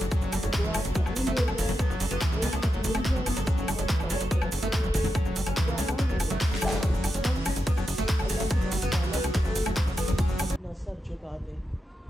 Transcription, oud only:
0.11 0.27 C#4 loud
0.43 0.59 C#4 medium
0.74 0.85 C#4 medium
0.95 1.11 B3 medium
1.27 1.43 A3 medium
1.58 1.69 C#4 medium
1.79 1.95 B3 loud
2.11 2.26 B3 loud
2.42 2.53 B3 medium
2.63 2.79 A3 loud
2.95 3.10 F#3 loud
3.26 3.37 B3 medium
3.47 3.63 C#4 loud
3.79 3.94 C#4 medium
4.10 4.21 C#4 medium
4.31 4.47 B3 loud
4.63 4.78 A3 medium
4.94 5.04 C#4 medium
5.15 5.31 C#4 loud
5.46 5.62 C#4 medium
5.78 5.88 C#4 medium
5.99 6.15 B3 loud
6.30 6.46 A3 loud
6.62 6.72 G3 medium
6.83 6.98 C#4 loud
7.14 7.30 C#4 medium
7.46 7.56 C#4 medium
7.67 7.82 B3 medium
7.98 8.14 A3 loud
8.30 8.40 C#4 medium
8.51 8.66 B3 loud
8.82 8.98 B3 loud
9.14 9.24 B3 medium
9.35 9.50 A3 medium
9.66 9.82 F#3 medium
9.97 10.08 B3 medium
10.18 10.34 C#4 loud
10.50 10.56 C#4 loud

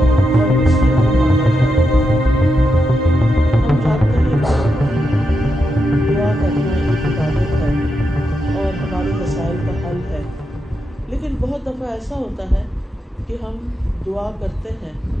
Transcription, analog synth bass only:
0.02 0.17 C2 medium
0.18 0.25 G2 loud
0.34 0.41 A#2 loud
0.50 0.61 C3 medium
0.66 0.77 F2 loud
0.82 0.89 C2 loud
0.98 1.09 A#2 medium
1.14 1.29 C2 medium
1.30 1.36 G2 loud
1.46 1.52 A#2 loud
1.62 1.73 C3 medium
1.77 1.89 F2 loud
1.93 2.00 C2 loud
2.10 2.21 A#2 medium
2.26 2.41 C2 medium
2.41 2.48 G2 loud
2.58 2.69 C2 medium
2.73 2.85 F2 medium
2.89 2.96 C3 medium
3.05 3.20 F2 medium
3.21 3.32 A#2 medium
3.37 3.48 D#2 medium
3.53 3.60 A#2 loud
3.69 3.76 D3 loud
3.85 3.96 D#3 medium
4.01 4.12 A2 loud
4.17 4.24 D#2 medium
4.33 4.44 D3 medium
4.49 4.64 D#2 medium
4.65 4.71 A#2 loud
4.81 4.87 D3 loud
4.97 5.08 D#3 medium
5.13 5.24 A2 loud
5.29 5.35 D#2 loud
5.45 5.56 D3 medium
5.61 5.76 D#2 medium
5.76 5.83 A#2 loud
5.93 5.99 D3 medium
6.08 6.20 D#3 medium
6.24 6.36 A2 loud
6.40 6.47 D#2 loud
6.56 6.68 D3 medium
6.72 6.87 D#2 medium
6.88 6.95 A#2 loud
7.04 7.11 D3 medium
7.20 7.31 D#3 medium
7.36 7.47 A2 loud
7.52 7.59 D#2 loud
7.68 7.79 D3 medium
7.84 7.99 D#2 medium
8.00 8.07 A#2 loud
8.16 8.23 D3 loud
8.32 8.43 D#3 medium
8.48 8.59 A2 loud
8.64 8.70 D#2 loud
8.80 8.91 D3 medium
8.96 9.11 D#2 medium
9.12 9.18 A#2 loud
9.27 9.34 D3 loud
9.43 9.55 D#3 medium
9.59 9.71 A2 loud
9.75 9.82 D#2 loud
9.91 10.03 D3 medium
10.07 10.22 D#2 medium
10.23 10.30 A#2 loud
10.39 10.46 D3 loud
10.55 10.66 D#3 medium
10.71 10.82 A2 loud
10.87 10.94 D#2 loud
11.03 11.14 D3 medium
11.19 11.34 D#2 medium
11.35 11.42 A#2 loud
11.51 11.58 D3 loud
11.67 11.78 D#3 medium
11.83 11.94 A2 loud
11.99 12.06 D#2 loud
12.15 12.26 D3 medium
12.31 12.46 D#2 medium
12.46 12.53 A#2 loud
12.63 12.69 D3 loud
12.79 12.90 D#3 medium
12.95 13.06 A2 loud
13.11 13.17 D#2 loud
13.27 13.38 D3 medium
13.43 13.58 D#2 medium
13.58 13.65 A#2 loud

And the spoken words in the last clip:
اور اس سے حل مانگا جائے۔ ہم جانتے ہیں کہ دعا کرنا ایک عبادت ہے اور ہمارے مسائل کا حل ہے۔ لیکن بہت دفعہ ایسا ہوتا ہے کہ ہم دعا کرتے ہیں،